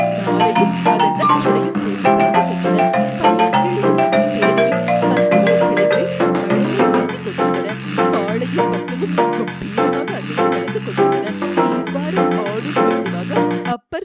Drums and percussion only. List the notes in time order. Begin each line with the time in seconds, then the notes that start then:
0.26 high conga, short guiro
0.41 short guiro
0.56 high conga, low conga, long guiro
0.85 high conga, short guiro
1.00 short guiro
1.15 high conga, long guiro
1.30 high conga
1.45 high conga, short guiro
1.60 short guiro
1.75 low conga, long guiro
2.05 low conga, short guiro
2.20 low conga, short guiro
2.34 cowbell, high conga, long guiro
2.64 high conga, short guiro
2.79 short guiro
2.94 cowbell, high conga, low conga, long guiro
3.24 high conga, short guiro
3.39 short guiro
3.53 cowbell, high conga, low conga, long guiro
3.83 high conga, short guiro
3.98 short guiro
4.12 cowbell, high conga, low conga, long guiro
4.42 high conga, low conga, low timbale, short guiro
4.58 short guiro
4.72 cowbell, high conga, long guiro
5.01 high conga, short guiro
5.17 short guiro
5.31 cowbell, high conga, low conga, long guiro
5.61 high conga, short guiro
5.76 short guiro
5.91 cowbell, high conga, long guiro
6.20 high conga, high timbale, short guiro
6.35 high timbale, short guiro
6.50 cowbell, high conga, low conga, high timbale, long guiro
6.64 low timbale
6.79 high conga, low timbale, short guiro
6.94 low timbale, short guiro
7.09 high timbale, long guiro
7.39 high conga, high timbale, short guiro
7.54 high timbale, short guiro
7.69 high timbale, long guiro
7.84 high conga
7.99 high conga, high timbale, short guiro
8.13 high timbale, short guiro
8.28 high timbale, long guiro
8.58 high conga, high timbale, short guiro
8.73 high timbale, short guiro
8.88 high timbale, long guiro
9.03 high conga
9.18 high conga, high timbale, low timbale, short guiro
9.33 high timbale, short guiro
9.47 high timbale, long guiro
9.78 high conga, high timbale, short guiro
9.92 high timbale, short guiro
10.08 high timbale, long guiro
10.23 high conga
10.37 high conga, high timbale, short guiro
10.52 high timbale, short guiro
10.68 high timbale, long guiro
10.97 high conga, high timbale, short guiro
11.12 high timbale, short guiro
11.27 high timbale, long guiro
11.42 high timbale
11.57 high conga, high timbale, short guiro
11.72 low timbale, short guiro
11.87 high timbale, long guiro
12.16 high conga, high timbale, short guiro
12.31 high timbale, short guiro
12.46 high timbale, long guiro
12.61 high conga
12.76 high conga, high timbale, low timbale, short guiro
12.91 high timbale, short guiro
13.06 high timbale, long guiro
13.36 high conga, high timbale, short guiro
13.51 high timbale, short guiro
13.65 high timbale, long guiro